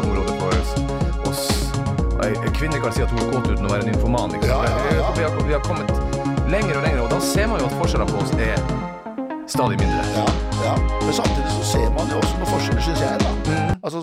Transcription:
Already playing: G#4 C#5 F5 C#6
0.03 C#2 F3 G#4, kick, closed hi-hat
0.15 closed hi-hat
0.28 C#3 G#3, closed hi-hat
0.40 C#3 C#4, closed hi-hat
0.52 C#2 F4, kick, snare, clap, closed hi-hat
0.64 closed hi-hat
0.76 C#3 C#4, kick, closed hi-hat
0.89 C#3 G#3, closed hi-hat
1.01 C#2 F3, kick, closed hi-hat
1.13 closed hi-hat
1.25 C#3 C#4, closed hi-hat
1.37 C#3 C#4, closed hi-hat
1.49 C#2 C#4, kick, snare, clap, closed hi-hat
1.62 C#4, closed hi-hat, high tom
1.74 C#3 C#5, closed hi-hat, mid tom
1.86 C#3 G#3, closed hi-hat, mid tom
1.98 A#1 F3 A#3 C#4 F4 A#4 C#5 F5 C#6, kick, closed hi-hat, mid tom
2.11 closed hi-hat
2.23 A#2 A#3, closed hi-hat
2.35 A#2 C#4, closed hi-hat
2.47 A#1 F4, kick, closed hi-hat, mid tom
2.59 closed hi-hat
2.72 A#2 C#4, closed hi-hat
2.84 A#2 A#3, closed hi-hat
2.96 A#1 F3, kick, closed hi-hat, mid tom
3.08 closed hi-hat
3.20 A#2 A#3 C#4 F4 A#4, closed hi-hat
3.33 A#2 C#4, closed hi-hat
3.45 A#1 F4, kick, closed hi-hat, mid tom
3.57 closed hi-hat
3.69 A#2 C#4, closed hi-hat
3.81 A#2 A#3, closed hi-hat
3.93 G#1 G#3 C4 D#4 G#4 C5 D#5 C6, kick, closed hi-hat, mid tom
4.06 closed hi-hat
4.18 G#2 C4, closed hi-hat
4.30 G#2 D#4, closed hi-hat
4.42 G#1 G#4, kick, closed hi-hat, mid tom
4.55 closed hi-hat
4.67 G#2 D#4, kick, closed hi-hat
4.79 G#2 C4, closed hi-hat
4.91 G#1 G#3, kick, closed hi-hat, mid tom
5.03 closed hi-hat
5.15 G#2 C4 D#4 G#4 D#5, closed hi-hat
5.28 G#2 D#4, closed hi-hat
5.40 G#1 G#4, kick, closed hi-hat, mid tom
5.52 closed hi-hat
5.64 G#2 D#4, closed hi-hat
5.76 G#2 C4, closed hi-hat
5.88 C#2 F3 C#4 F4 G#4 C#5 F5 C#6, kick, closed hi-hat, mid tom
6.01 closed hi-hat
6.13 C#3 G#3, closed hi-hat, mid tom
6.25 C#3 C#4, closed hi-hat
6.37 C#2 F4, kick, closed hi-hat, mid tom
6.50 closed hi-hat
6.62 C#3 C#4, closed hi-hat, mid tom
6.74 C#3 G#3, closed hi-hat
6.86 C#2 F3, kick, closed hi-hat, mid tom
6.98 closed hi-hat
7.11 C#3 G#3 C#4 F4 G#4 C#5, closed hi-hat, mid tom
7.23 C#3 C#4, closed hi-hat
7.35 C#2 F4, kick, closed hi-hat, mid tom
7.47 closed hi-hat
7.59 C#3 C#4, closed hi-hat, mid tom
7.72 C#3 G#3, closed hi-hat
7.84 C2 F3 D#4 F4 A4 C5 D#5 C6, kick, closed hi-hat, mid tom
7.96 closed hi-hat, mid tom
8.08 C3 A3, closed hi-hat, mid tom
8.20 C3 C4, closed hi-hat, mid tom
8.32 C2 D#4, kick, closed hi-hat, mid tom
8.45 closed hi-hat, mid tom
8.57 C3 C4, kick, closed hi-hat, mid tom
8.69 C3 A3, closed hi-hat, mid tom
8.81 F3
9.06 A3
9.18 C4
9.30 D#4
9.54 C4 A5, high tom
9.67 A3, mid tom
9.79 G#1 G#3 C4 D#4 G#4 G#5, kick, closed hi-hat, crash
9.91 closed hi-hat
10.03 G#2, open hi-hat
10.15 G#2, closed hi-hat
10.28 G#1, kick, snare, clap, closed hi-hat
10.40 closed hi-hat
10.52 G#2 C6, open hi-hat
10.64 G#2, closed hi-hat
10.76 G#1 C6, kick, closed hi-hat
10.89 closed hi-hat
11.01 G#2 G#3 C4 D#4 G#4, open hi-hat
11.13 G#2, closed hi-hat
11.25 G#1 G#5, kick, snare, clap, closed hi-hat
11.37 closed hi-hat
11.50 G#2, open hi-hat
11.62 G#2, closed hi-hat
11.74 G#1 C#4 E4 G#4 C#5 A#5, kick, closed hi-hat
11.86 closed hi-hat
11.98 G#2 G#5, open hi-hat
12.11 G#2, closed hi-hat
12.23 G#1, kick, snare, clap, closed hi-hat
12.35 closed hi-hat
12.47 G#2 G#5, open hi-hat
12.59 G#2, closed hi-hat
12.72 G#1, kick, closed hi-hat
12.84 closed hi-hat
12.96 G#2 C#4 E4 G#4 D#5, open hi-hat
13.08 G#2, closed hi-hat
13.20 G#1, kick, snare, clap, closed hi-hat
13.33 closed hi-hat
13.44 G#2 G5, open hi-hat
13.57 G#2, closed hi-hat
13.69 G#1 A#3 D#4 G4 A#4, kick, closed hi-hat

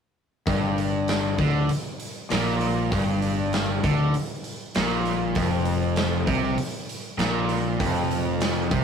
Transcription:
0.47 G1 G2, kick, open hi-hat
0.78 open hi-hat
1.08 snare, open hi-hat
1.38 D2 D3, kick, open hi-hat
1.69 muted picked electric bass stroke, muted overdriven electric guitar stroke, open hi-hat
2.00 open hi-hat
2.30 A#1 A#2, snare, open hi-hat
2.61 open hi-hat
2.91 G1 G2, kick, open hi-hat
3.22 open hi-hat
3.53 snare, open hi-hat
3.83 D2 D3, kick, open hi-hat
4.14 muted overdriven electric guitar stroke, muted picked electric bass stroke, open hi-hat
4.44 open hi-hat
4.75 A#1 A#2, snare, open hi-hat
5.06 open hi-hat
5.35 F1 F2, kick, open hi-hat
5.65 open hi-hat
5.96 snare, open hi-hat
6.26 C2 C3, kick, open hi-hat
6.58 muted picked electric bass stroke, muted overdriven electric guitar stroke, open hi-hat
6.89 open hi-hat
7.18 A#1 A#2, snare, open hi-hat
7.49 open hi-hat
7.79 F1 F2, kick, open hi-hat
8.11 open hi-hat
8.41 snare, open hi-hat
8.71 C2 C3, kick, open hi-hat

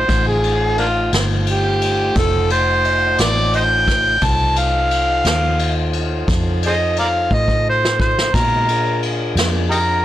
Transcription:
Already playing: C5
0.08 A1 A3 D#4 F4 C5, kick, ride
0.28 G#4
0.44 ride
0.78 A#3 D4 F4, ride
1.12 G1, snare, ride
1.47 G4, ride
1.81 ride
2.16 F1 A4, kick, ride
2.50 C5, ride
2.85 ride
3.18 A1 D5, snare, ride
3.53 C5 D#5 G5, ride
3.87 kick, snare, ride
4.22 C2 D#4 F4 A4 C5 A5, kick, ride
4.56 F5, ride
4.91 ride
5.25 D#2, snare, ride
5.59 ride
5.93 ride
6.28 F2, kick, ride
6.63 G#4 C5 D#5, ride
6.96 A#4 D5 F5, ride
7.31 A2 D#5, kick
7.48 kick
7.69 C5
7.85 snare
8.00 C5, kick
8.19 snare
8.34 A#2 G#3 B3 D#4 F#4 A#4, kick, ride
8.69 D4 F4 G#4 A#4, ride
9.03 ride
9.36 F2, snare, ride
9.70 D#4 G4 A#4, ride

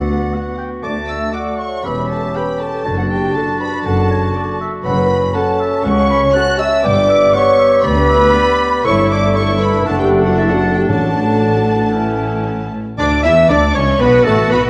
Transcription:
Already playing: D2 B3 F#4 D5 F#5
0.34 B3 F#4 F#5
0.58 G5
0.83 D2 A3 D5 A5 D6
1.08 E5 E6
1.33 A3 F#4 D5 F#5 D6
1.59 C#5 C#6
1.83 E1 E2 C#4 G4 B4 E5 B5
2.09 A4 A5
2.34 C#4 G4 B4 G5 B5
2.59 A4 A5
2.85 F#1 F#2 D4 F#4 A5
2.97 F#4 F#5
3.09 G4 G5
3.34 D4 A4 A5
3.60 B4 B5
3.84 F#1 F#2 A4 F#5 A5
4.11 C#5
4.35 D4 A4 D5
4.60 E5
4.84 F#1 F#2 C#4 B4 F#5 B5
5.34 C#4 A4 F#5 A5
5.60 E5
5.84 C#2 C#5 F#5 C#6
6.10 B5
6.34 C#4 F#4 A4 A5 F#6
6.59 E5 E6
6.83 G1 G2 B3 G4 D5 G5 D6
7.09 E5
7.33 B3 G4 C#5 F#5 C#6
7.58 E5
7.83 D2 B4 D5 B5
8.09 E5
8.33 B3 G4 D5
8.84 G1 G2 A3 E4 A4 C#5 E5 C#6
9.10 D5 D6
9.35 E4 A4 C#5 C#6
9.60 B4 B5
9.85 F#1 F#2 D4 A4 F#5 A5
9.99 G4 G5
10.24 F#4 F#5
10.37 E4 E5 A5
10.49 F#4 F#5
10.76 G4 G5
10.89 A1 A2 F#3 D4 F#4 A4 F#5 A5
11.93 E3 C#4 E4
12.98 D2 D4 D5 D6
13.23 E2 E4 E5 E6
13.48 D2 D4 D5 D6
13.74 C#2 C#4 C#5 C#6
13.99 B1 B3 F#4 B4 B5
14.24 A1 A3 A4 A5
14.50 B1 B3 B4 B5

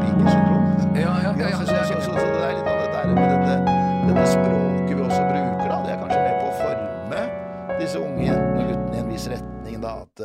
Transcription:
Already playing: F#2 D#3 G#3 A#3 C#4 C#5 D#5 F#5 G#5
0.13 F#2 D#3
0.19 G#3 A#3
0.25 C#4 C#5 D#5 G#5
1.68 D#5
2.16 G#4 A#4 C#5
2.66 D#5
3.04 F#2 C#3
3.10 F#3 B3
3.16 C#4 B4 C#5 F#5
3.67 G#5
4.03 F#2 C#3
4.10 F#3 B3
4.15 C#4 B4 C#5 E5
5.10 B4 C#5 F#5
5.59 G#5
6.10 B4 C#5 F#5
6.60 E5
7.13 D5
7.69 C#5
8.16 B1 D3
8.22 F#3 A3
8.28 C#4 F#4 A4 C#5

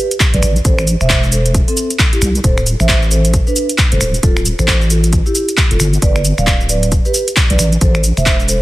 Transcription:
0.11 closed hi-hat, cabasa
0.20 kick, clap, open hi-hat, cabasa
0.34 B1 B4 D5, closed hi-hat, cabasa
0.43 A1, finger snap, open hi-hat, cabasa
0.56 closed hi-hat, cabasa
0.65 A1 A4 C5, kick, closed hi-hat, cabasa
0.79 finger snap, cabasa
0.87 open hi-hat, cabasa
1.01 E1 C5 E5, finger snap, cabasa
1.10 kick, clap, cabasa
1.23 cabasa
1.32 A4 C5, open hi-hat, cabasa
1.46 closed hi-hat, cabasa
1.55 kick, closed hi-hat, cabasa
1.68 C4 A4, open hi-hat, cabasa
1.77 open hi-hat, cabasa
1.91 closed hi-hat, cabasa
1.99 kick, clap, cabasa
2.13 E4 G4, closed hi-hat, cabasa
2.22 C2, finger snap, open hi-hat, cabasa
2.35 closed hi-hat, cabasa
2.44 D1 A4 C5, kick, closed hi-hat, cabasa
2.58 finger snap, cabasa
2.66 open hi-hat, cabasa
2.80 A1 C5 E5, finger snap, cabasa
2.89 kick, clap, cabasa
3.02 cabasa
3.11 A4 C5, open hi-hat, cabasa
3.25 closed hi-hat, cabasa
3.34 kick, closed hi-hat, cabasa
3.47 D4 B4, cabasa
3.56 open hi-hat, cabasa
3.69 closed hi-hat, cabasa
3.78 kick, clap, open hi-hat, cabasa
3.92 F1 A4 C5, closed hi-hat, cabasa
4.01 D1, finger snap, open hi-hat, cabasa
4.14 closed hi-hat, cabasa
4.23 D1 F4 A4, kick, closed hi-hat, cabasa
4.37 finger snap, cabasa
4.45 open hi-hat, cabasa
4.59 A1 A4 C5, finger snap, cabasa
4.68 kick, clap, cabasa
4.81 cabasa
4.90 F4 A4, open hi-hat, cabasa
5.04 closed hi-hat, cabasa
5.13 kick, closed hi-hat, cabasa
5.26 E4 G4, cabasa
5.35 open hi-hat, cabasa
5.49 closed hi-hat, cabasa
5.57 kick, clap, cabasa
5.71 F1 F4 A4, closed hi-hat, cabasa
5.80 G1, finger snap, open hi-hat, cabasa
5.93 closed hi-hat, cabasa
6.02 G1 B4 D5, kick, closed hi-hat, cabasa
6.16 finger snap, cabasa
6.25 open hi-hat, cabasa
6.38 D1 D5 F5, finger snap, cabasa
6.47 kick, clap, cabasa
6.61 cabasa
6.69 B4 D5, open hi-hat, cabasa
6.83 closed hi-hat, cabasa
6.92 kick, closed hi-hat, cabasa
7.05 G4 B4, cabasa
7.14 open hi-hat, cabasa
7.28 closed hi-hat, cabasa
7.37 kick, clap, open hi-hat, cabasa
7.50 B1 B4 D5, closed hi-hat, cabasa
7.59 A1, finger snap, open hi-hat, cabasa
7.73 closed hi-hat, cabasa
7.81 A1 A4 C5, kick, closed hi-hat, cabasa
7.95 finger snap, cabasa
8.04 open hi-hat, cabasa
8.17 E1 C5 E5, finger snap, cabasa
8.26 kick, clap, cabasa
8.40 cabasa
8.49 A4 C5, open hi-hat, cabasa

